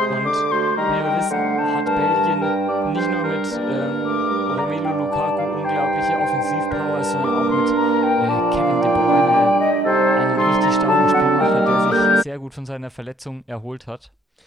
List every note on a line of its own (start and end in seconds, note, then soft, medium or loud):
0.00 0.19 C3 loud
0.00 0.25 G#3 medium
0.00 0.25 G#4 medium
0.00 0.24 C5 medium
0.25 0.71 D3 loud
0.25 0.53 D6 loud
0.51 0.77 A3 medium
0.51 0.77 F#4 medium
0.51 0.76 C5 medium
0.51 0.76 C6 loud
0.76 1.25 D#3 medium
0.76 1.04 G3 medium
0.76 1.03 G4 medium
0.76 1.03 A#4 medium
0.76 1.02 A#5 loud
1.03 1.30 G3 medium
1.03 1.30 G4 medium
1.03 1.30 A#4 medium
1.03 1.30 G5 loud
1.30 1.80 D3 medium
1.30 1.58 A3 medium
1.30 1.57 D4 medium
1.30 1.57 C5 medium
1.30 1.60 F#5 loud
1.57 1.85 A3 medium
1.57 1.85 D4 medium
1.57 1.85 C5 medium
1.57 1.85 A5 loud
1.85 2.35 G2 medium
1.85 2.13 G3 medium
1.85 2.13 D4 medium
1.85 2.13 A#4 medium
1.85 2.43 A5 loud
2.13 2.68 G3 medium
2.13 2.68 D4 medium
2.13 2.35 A#4 medium
2.41 2.90 G2 medium
2.41 2.54 A#4 medium
2.41 3.24 G5 medium
2.68 3.23 G3 medium
2.68 3.23 D4 medium
2.68 2.81 D5 medium
2.96 3.36 G2 medium
2.96 3.23 C5 loud
3.23 3.50 G3 medium
3.23 3.50 D4 medium
3.23 3.50 A#4 medium
3.51 6.67 G2 medium
3.51 4.01 A#3 medium
3.51 3.76 D4 medium
3.51 4.60 A#4 medium
3.51 4.01 D5 loud
3.78 4.56 D4 medium
4.04 4.33 A3 medium
4.04 4.57 D6 loud
4.32 6.71 G3 medium
4.58 5.10 D4 medium
4.58 5.66 D5 medium
4.58 4.64 A#5 medium
4.85 4.91 G5 loud
5.10 6.15 D#4 medium
5.10 5.37 A5 loud
5.38 5.44 F5 medium
5.64 6.17 C5 medium
5.64 6.69 G5 loud
6.17 6.43 D#4 medium
6.17 6.73 C5 medium
6.43 7.22 D4 medium
6.71 8.31 G2 medium
6.71 7.26 G3 medium
6.71 7.24 A#4 medium
6.71 6.99 D5 loud
6.98 7.26 A5 loud
7.24 7.76 A#3 loud
7.24 8.12 D4 loud
7.24 8.27 A#4 medium
7.24 7.50 D6 loud
7.50 7.76 C6 loud
7.76 8.31 A#3 medium
7.76 8.04 A#5 loud
8.03 8.30 G5 loud
8.28 9.68 A#2 loud
8.28 9.35 F3 loud
8.28 8.83 D4 medium
8.28 9.31 D5 medium
8.28 8.56 A5 loud
8.55 8.83 F5 loud
8.81 9.07 D#4 loud
8.81 9.59 G5 loud
9.07 9.19 D4 loud
9.33 9.70 G3 loud
9.33 9.84 D4 medium
9.33 9.70 D5 loud
9.60 9.85 D#5 loud
9.85 10.90 C3 loud
9.85 10.33 G3 loud
9.85 10.34 D#4 medium
9.85 10.33 A4 loud
9.85 10.18 C5 loud
10.37 10.90 G3 loud
10.37 10.91 D#4 loud
10.37 10.87 A4 loud
10.37 10.61 C6 loud
10.62 10.68 A#5 loud
10.88 11.40 D3 loud
10.88 11.39 F#3 loud
10.88 11.16 D4 medium
10.88 11.41 A4 loud
10.88 11.13 A5 loud
11.14 11.42 C4 medium
11.14 11.20 F#5 loud
11.40 11.93 D#3 loud
11.40 11.91 G3 loud
11.40 11.91 A#3 medium
11.40 11.91 A#4 loud
11.40 11.46 G5 loud
11.66 11.93 D6 loud
11.91 12.23 D3 loud
11.91 12.23 G3 loud
11.91 12.23 A#3 loud
11.91 12.23 A#4 loud
11.91 12.23 G6 loud